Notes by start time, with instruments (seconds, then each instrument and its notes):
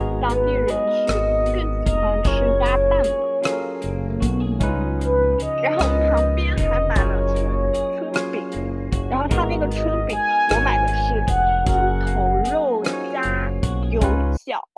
Already playing: analog synth bass G#1, tine electric piano G#3 B3 D#4 F#4 G#4, clean electric guitar G#3 A#4
0.29 clean electric guitar B3, soft synth lead B4, closed hi-hat
0.68 analog synth bass G#1, clean electric guitar G#4, soft synth lead D#5, closed hi-hat
0.87 clean electric guitar A#4
1.06 analog synth bass G#1, tine electric piano G#3 D#4 F#4 A#4, clean electric guitar F#4, cross-stick, closed hi-hat
1.10 tine electric piano B3
1.46 clean electric guitar B3, closed hi-hat
1.86 analog synth bass F1, clean electric guitar A#4, soft synth lead D#5, kick, closed hi-hat
2.23 analog synth bass F#1, tine electric piano F#3 C#4 F4 G#4, clean electric guitar F#3 G#4, soft synth lead C#5, kick, closed hi-hat
2.28 tine electric piano A#4
2.64 clean electric guitar A#3, closed hi-hat
3.04 analog synth bass F#1, clean electric guitar G#4, closed hi-hat
3.41 tine electric piano F#3 C#4 F4 G#4, clean electric guitar F4, closed hi-hat
3.45 tine electric piano A4, cross-stick
3.52 tine electric piano A#4
3.81 analog synth bass F#1, clean electric guitar A#3, closed hi-hat
4.20 analog synth bass B1, clean electric guitar F#4, kick, closed hi-hat
4.40 clean electric guitar G#4
4.59 analog synth bass C#2, tine electric piano C#3 C#4 D#4 E4, clean electric guitar C#3 D#4, kick, closed hi-hat
4.63 tine electric piano B4
4.69 tine electric piano F4
4.99 clean electric guitar F3, soft synth lead B4, closed hi-hat
5.38 analog synth bass C#2, clean electric guitar C#4, soft synth lead D#5, closed hi-hat
5.58 clean electric guitar D#4
5.77 analog synth bass C#2, tine electric piano C#3 C#4 D#4 F4, clean electric guitar B3, closed hi-hat
5.81 tine electric piano A#4, cross-stick
5.87 tine electric piano B4
6.17 clean electric guitar F3, closed hi-hat
6.56 analog synth bass F1, clean electric guitar D#4, soft synth lead D#5, kick, closed hi-hat
6.94 analog synth bass F#1, tine electric piano F#3 C#4 F4 G#4, clean electric guitar F#3 G#4, kick, closed hi-hat
6.98 tine electric piano A#4, soft synth lead C#5
7.35 clean electric guitar A#3, closed hi-hat
7.74 analog synth bass F#1, clean electric guitar G#4, closed hi-hat
8.12 tine electric piano F#3 C#4 F4 G#4, clean electric guitar F4, cross-stick, closed hi-hat
8.16 tine electric piano C#5
8.52 analog synth bass F#1, clean electric guitar A#3, closed hi-hat
8.92 analog synth bass F#1, clean electric guitar F#4, kick, closed hi-hat
9.12 clean electric guitar G#4
9.30 analog synth bass G#1, tine electric piano G#3 D#4 F#4 A#4, clean electric guitar G#3 A#4, kick, closed hi-hat
9.34 tine electric piano B3
9.70 clean electric guitar B3, soft synth lead D#5, closed hi-hat
10.10 analog synth bass G#1, clean electric guitar G#4, soft synth lead G#5, closed hi-hat
10.29 clean electric guitar A#4
10.47 analog synth bass G#1, tine electric piano G#3 D#4 F#4 A#4, clean electric guitar F#4, cross-stick, closed hi-hat
10.51 tine electric piano C5
10.58 tine electric piano C#5
10.88 clean electric guitar B3, closed hi-hat
11.27 analog synth bass F1, clean electric guitar G#4, soft synth lead F#5, kick, closed hi-hat
11.47 clean electric guitar A#4
11.65 analog synth bass F#1, tine electric piano F#3 C#4 F#4 G#4, clean electric guitar F#3 G#4, kick, closed hi-hat
11.69 tine electric piano A#4, soft synth lead F#5
12.06 clean electric guitar A#3, closed hi-hat
12.45 analog synth bass F#1, clean electric guitar G#4, closed hi-hat
12.82 tine electric piano F#3 C#4 F4 G#4, clean electric guitar D#4, closed hi-hat
12.86 tine electric piano C5, cross-stick
12.93 tine electric piano C#5
13.04 clean electric guitar F4
13.23 analog synth bass F#1, clean electric guitar A#3, closed hi-hat
13.63 analog synth bass B1, clean electric guitar F#4, kick, closed hi-hat
13.83 clean electric guitar G#4
14.00 analog synth bass C#2, tine electric piano C#3 C#4 D#4 F4 B4, clean electric guitar C#3 D#4, kick, closed hi-hat